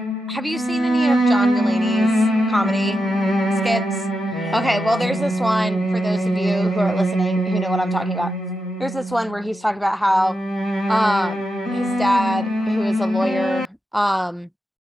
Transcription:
0, 0, Header, 1, 2, 480
1, 0, Start_track
1, 0, Key_signature, 1, "major"
1, 0, Tempo, 500000
1, 13106, End_track
2, 0, Start_track
2, 0, Title_t, "Cello"
2, 0, Program_c, 0, 42
2, 488, Note_on_c, 0, 59, 59
2, 1474, Note_off_c, 0, 59, 0
2, 1504, Note_on_c, 0, 57, 65
2, 2525, Note_off_c, 0, 57, 0
2, 2548, Note_on_c, 0, 55, 50
2, 4175, Note_on_c, 0, 52, 42
2, 4190, Note_off_c, 0, 55, 0
2, 4777, Note_off_c, 0, 52, 0
2, 4797, Note_on_c, 0, 54, 49
2, 8459, Note_off_c, 0, 54, 0
2, 9666, Note_on_c, 0, 55, 49
2, 11154, Note_off_c, 0, 55, 0
2, 11185, Note_on_c, 0, 59, 40
2, 11675, Note_on_c, 0, 57, 45
2, 11687, Note_off_c, 0, 59, 0
2, 12688, Note_on_c, 0, 60, 44
2, 12694, Note_off_c, 0, 57, 0
2, 13106, Note_off_c, 0, 60, 0
2, 13106, End_track
0, 0, End_of_file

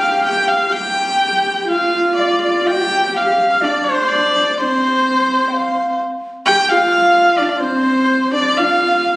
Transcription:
0, 0, Header, 1, 4, 480
1, 0, Start_track
1, 0, Tempo, 964630
1, 363, Time_signature, 2, 2, 24, 8
1, 2290, Tempo, 940439
1, 4617, End_track
2, 0, Start_track
2, 0, Title_t, "Dizi"
2, 0, Program_c, 0, 73
2, 0, Note_on_c, 0, 79, 81
2, 122, Note_off_c, 0, 79, 0
2, 125, Note_on_c, 0, 79, 80
2, 238, Note_on_c, 0, 77, 73
2, 245, Note_off_c, 0, 79, 0
2, 364, Note_on_c, 0, 79, 82
2, 372, Note_off_c, 0, 77, 0
2, 697, Note_off_c, 0, 79, 0
2, 845, Note_on_c, 0, 77, 82
2, 1091, Note_on_c, 0, 74, 70
2, 1098, Note_off_c, 0, 77, 0
2, 1206, Note_off_c, 0, 74, 0
2, 1209, Note_on_c, 0, 74, 72
2, 1330, Note_on_c, 0, 79, 90
2, 1338, Note_off_c, 0, 74, 0
2, 1537, Note_off_c, 0, 79, 0
2, 1537, Note_on_c, 0, 79, 60
2, 1564, Note_on_c, 0, 77, 81
2, 1572, Note_off_c, 0, 79, 0
2, 1796, Note_on_c, 0, 74, 78
2, 1803, Note_off_c, 0, 77, 0
2, 1922, Note_off_c, 0, 74, 0
2, 1929, Note_on_c, 0, 72, 84
2, 2233, Note_off_c, 0, 72, 0
2, 2260, Note_on_c, 0, 74, 59
2, 2286, Note_on_c, 0, 72, 81
2, 2294, Note_off_c, 0, 74, 0
2, 2740, Note_on_c, 0, 79, 61
2, 2747, Note_off_c, 0, 72, 0
2, 2762, Note_on_c, 0, 77, 76
2, 2769, Note_off_c, 0, 79, 0
2, 3005, Note_off_c, 0, 77, 0
2, 3243, Note_on_c, 0, 79, 103
2, 3354, Note_on_c, 0, 77, 107
2, 3362, Note_off_c, 0, 79, 0
2, 3707, Note_on_c, 0, 74, 81
2, 3715, Note_off_c, 0, 77, 0
2, 3766, Note_off_c, 0, 74, 0
2, 3769, Note_on_c, 0, 74, 77
2, 3823, Note_on_c, 0, 72, 94
2, 3831, Note_off_c, 0, 74, 0
2, 4182, Note_off_c, 0, 72, 0
2, 4185, Note_on_c, 0, 74, 81
2, 4314, Note_on_c, 0, 77, 81
2, 4322, Note_off_c, 0, 74, 0
2, 4617, Note_off_c, 0, 77, 0
2, 4617, End_track
3, 0, Start_track
3, 0, Title_t, "Erhu"
3, 0, Program_c, 1, 110
3, 1, Note_on_c, 1, 77, 76
3, 114, Note_off_c, 1, 77, 0
3, 121, Note_on_c, 1, 79, 93
3, 237, Note_on_c, 1, 77, 83
3, 245, Note_off_c, 1, 79, 0
3, 360, Note_on_c, 1, 79, 90
3, 368, Note_off_c, 1, 77, 0
3, 837, Note_off_c, 1, 79, 0
3, 840, Note_on_c, 1, 77, 83
3, 1066, Note_off_c, 1, 77, 0
3, 1069, Note_on_c, 1, 74, 82
3, 1191, Note_off_c, 1, 74, 0
3, 1199, Note_on_c, 1, 74, 83
3, 1328, Note_on_c, 1, 79, 102
3, 1335, Note_off_c, 1, 74, 0
3, 1574, Note_on_c, 1, 77, 87
3, 1581, Note_off_c, 1, 79, 0
3, 1811, Note_on_c, 1, 74, 79
3, 1818, Note_off_c, 1, 77, 0
3, 1911, Note_on_c, 1, 72, 78
3, 1918, Note_off_c, 1, 74, 0
3, 2029, Note_on_c, 1, 74, 89
3, 2037, Note_off_c, 1, 72, 0
3, 2277, Note_on_c, 1, 72, 92
3, 2284, Note_off_c, 1, 74, 0
3, 3004, Note_off_c, 1, 72, 0
3, 3237, Note_on_c, 1, 79, 127
3, 3356, Note_on_c, 1, 77, 115
3, 3364, Note_off_c, 1, 79, 0
3, 3704, Note_on_c, 1, 74, 93
3, 3712, Note_off_c, 1, 77, 0
3, 3730, Note_on_c, 1, 77, 79
3, 3738, Note_off_c, 1, 74, 0
3, 3763, Note_on_c, 1, 74, 87
3, 3770, Note_off_c, 1, 77, 0
3, 3816, Note_off_c, 1, 74, 0
3, 3819, Note_on_c, 1, 72, 95
3, 4171, Note_off_c, 1, 72, 0
3, 4195, Note_on_c, 1, 74, 103
3, 4314, Note_on_c, 1, 77, 101
3, 4322, Note_off_c, 1, 74, 0
3, 4617, Note_off_c, 1, 77, 0
3, 4617, End_track
4, 0, Start_track
4, 0, Title_t, "Horsehead fiddle"
4, 0, Program_c, 2, 110
4, 0, Note_on_c, 2, 67, 91
4, 364, Note_off_c, 2, 67, 0
4, 367, Note_on_c, 2, 67, 83
4, 826, Note_off_c, 2, 67, 0
4, 841, Note_on_c, 2, 65, 80
4, 1320, Note_on_c, 2, 67, 92
4, 1328, Note_off_c, 2, 65, 0
4, 1803, Note_on_c, 2, 62, 84
4, 1810, Note_off_c, 2, 67, 0
4, 2293, Note_on_c, 2, 60, 76
4, 2301, Note_off_c, 2, 62, 0
4, 3012, Note_off_c, 2, 60, 0
4, 3245, Note_on_c, 2, 67, 96
4, 3368, Note_on_c, 2, 65, 102
4, 3376, Note_off_c, 2, 67, 0
4, 3717, Note_on_c, 2, 62, 87
4, 3725, Note_off_c, 2, 65, 0
4, 3822, Note_on_c, 2, 60, 85
4, 3829, Note_off_c, 2, 62, 0
4, 4183, Note_on_c, 2, 62, 86
4, 4191, Note_off_c, 2, 60, 0
4, 4325, Note_on_c, 2, 65, 85
4, 4332, Note_off_c, 2, 62, 0
4, 4617, Note_off_c, 2, 65, 0
4, 4617, End_track
0, 0, End_of_file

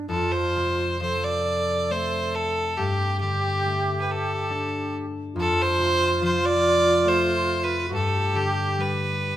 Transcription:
0, 0, Header, 1, 4, 480
1, 0, Start_track
1, 0, Tempo, 906344
1, 51, Time_signature, 3, 2, 24, 8
1, 1011, Tempo, 867052
1, 2451, Tempo, 849858
1, 4371, Tempo, 886263
1, 5161, End_track
2, 0, Start_track
2, 0, Title_t, "Fiddle"
2, 0, Program_c, 0, 110
2, 50, Note_on_c, 0, 69, 72
2, 167, Note_on_c, 0, 72, 83
2, 175, Note_off_c, 0, 69, 0
2, 532, Note_off_c, 0, 72, 0
2, 536, Note_on_c, 0, 72, 85
2, 654, Note_on_c, 0, 74, 88
2, 662, Note_off_c, 0, 72, 0
2, 1013, Note_on_c, 0, 72, 82
2, 1021, Note_off_c, 0, 74, 0
2, 1253, Note_on_c, 0, 69, 78
2, 1261, Note_off_c, 0, 72, 0
2, 1489, Note_on_c, 0, 67, 78
2, 1498, Note_off_c, 0, 69, 0
2, 1726, Note_off_c, 0, 67, 0
2, 1729, Note_on_c, 0, 67, 84
2, 2151, Note_off_c, 0, 67, 0
2, 2176, Note_on_c, 0, 71, 57
2, 2230, Note_on_c, 0, 69, 73
2, 2239, Note_off_c, 0, 71, 0
2, 2699, Note_off_c, 0, 69, 0
2, 2952, Note_on_c, 0, 69, 89
2, 3077, Note_on_c, 0, 72, 102
2, 3086, Note_off_c, 0, 69, 0
2, 3424, Note_off_c, 0, 72, 0
2, 3430, Note_on_c, 0, 72, 90
2, 3547, Note_on_c, 0, 74, 106
2, 3556, Note_off_c, 0, 72, 0
2, 3903, Note_on_c, 0, 72, 88
2, 3912, Note_off_c, 0, 74, 0
2, 4216, Note_on_c, 0, 71, 79
2, 4225, Note_off_c, 0, 72, 0
2, 4375, Note_off_c, 0, 71, 0
2, 4389, Note_on_c, 0, 69, 82
2, 4615, Note_on_c, 0, 67, 81
2, 4623, Note_off_c, 0, 69, 0
2, 4858, Note_on_c, 0, 71, 76
2, 4867, Note_off_c, 0, 67, 0
2, 5161, Note_off_c, 0, 71, 0
2, 5161, End_track
3, 0, Start_track
3, 0, Title_t, "Flute"
3, 0, Program_c, 1, 73
3, 49, Note_on_c, 1, 65, 76
3, 512, Note_off_c, 1, 65, 0
3, 536, Note_on_c, 1, 69, 73
3, 1471, Note_off_c, 1, 69, 0
3, 1493, Note_on_c, 1, 67, 93
3, 2762, Note_off_c, 1, 67, 0
3, 2919, Note_on_c, 1, 65, 100
3, 4343, Note_off_c, 1, 65, 0
3, 4358, Note_on_c, 1, 67, 93
3, 5157, Note_off_c, 1, 67, 0
3, 5161, End_track
4, 0, Start_track
4, 0, Title_t, "Harp"
4, 0, Program_c, 2, 46
4, 0, Note_on_c, 2, 43, 59
4, 0, Note_on_c, 2, 55, 42
4, 0, Note_on_c, 2, 59, 42
4, 0, Note_on_c, 2, 62, 49
4, 46, Note_on_c, 2, 41, 55
4, 77, Note_off_c, 2, 43, 0
4, 77, Note_off_c, 2, 55, 0
4, 294, Note_on_c, 2, 48, 44
4, 326, Note_off_c, 2, 59, 0
4, 533, Note_on_c, 2, 53, 46
4, 556, Note_off_c, 2, 62, 0
4, 1008, Note_on_c, 2, 57, 52
4, 1495, Note_on_c, 2, 43, 62
4, 1520, Note_off_c, 2, 41, 0
4, 1520, Note_off_c, 2, 48, 0
4, 1520, Note_off_c, 2, 53, 0
4, 1734, Note_on_c, 2, 50, 45
4, 1975, Note_off_c, 2, 57, 0
4, 1977, Note_on_c, 2, 57, 49
4, 2447, Note_on_c, 2, 62, 56
4, 2929, Note_on_c, 2, 41, 63
4, 2956, Note_off_c, 2, 43, 0
4, 2956, Note_off_c, 2, 50, 0
4, 3168, Note_on_c, 2, 48, 51
4, 3414, Note_on_c, 2, 53, 57
4, 3848, Note_off_c, 2, 57, 0
4, 3886, Note_on_c, 2, 57, 59
4, 4028, Note_off_c, 2, 62, 0
4, 4372, Note_on_c, 2, 43, 58
4, 4397, Note_off_c, 2, 41, 0
4, 4397, Note_off_c, 2, 48, 0
4, 4397, Note_off_c, 2, 53, 0
4, 4605, Note_on_c, 2, 50, 48
4, 4843, Note_on_c, 2, 55, 50
4, 5161, Note_off_c, 2, 43, 0
4, 5161, Note_off_c, 2, 50, 0
4, 5161, Note_off_c, 2, 55, 0
4, 5161, Note_off_c, 2, 57, 0
4, 5161, End_track
0, 0, End_of_file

